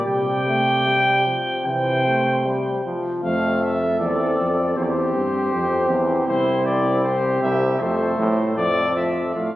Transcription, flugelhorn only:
0.06 G4
1.65 C5
3.24 A4
4.77 G4
6.28 E4
7.04 G4
7.81 A4
8.58 A4
9.36 F4

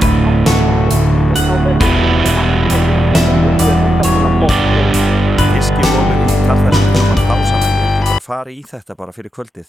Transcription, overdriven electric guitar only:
Already playing: D2 A2 D3 A3 F#4
1.80 E2 B2 E3 G3 B3 E4
4.49 G2 D3 G3 B3 D4 G4

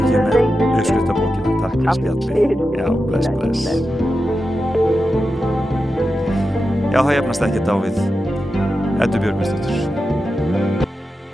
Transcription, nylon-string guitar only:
Already playing: F3 E4 A4
0.03 C4
0.31 A4
0.59 C4
0.88 E4
1.15 A4
1.44 E4
1.73 C3
2.02 A#3
2.30 D4
2.58 E3
2.86 A#3
3.14 D4
3.42 A#3
3.71 E3
3.99 F2
4.27 A3
4.57 C4
4.85 E3
5.14 A3
5.41 C4
5.70 A3
5.97 E3
6.26 G2
6.54 A#3
6.83 D4
7.12 F3
7.41 A#3
7.69 D4
7.98 A#3
8.26 F3
8.54 G2
8.84 A#3
9.12 D4
9.41 F3
9.68 A#3
9.96 D4
10.25 A#3
10.54 F3

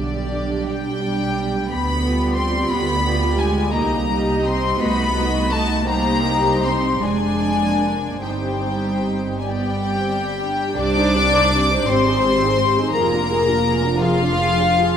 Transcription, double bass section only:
Already playing: B1
0.64 B1
1.70 D2
2.71 D2
3.74 C2
4.78 C2
5.86 C2
7.01 F1
8.21 G1
10.75 C2
11.87 G#1
12.92 F1

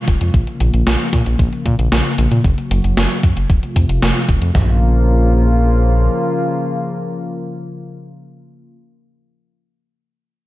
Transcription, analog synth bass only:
0.08 F1
0.21 F2
0.34 A#1
0.61 A#1
0.74 A#1
0.87 A#1
1.13 A#2
1.26 A#1
1.39 A#1
1.66 A#2
1.79 A#1
1.92 A#1
2.18 A#1
2.31 A#2
2.44 F#1
2.71 F#1
2.84 F#1
2.97 F#1
3.23 F#2
3.37 F#1
3.50 F1
3.76 F2
3.89 F1
4.02 F1
4.29 F1
4.42 F2
4.55 A#1

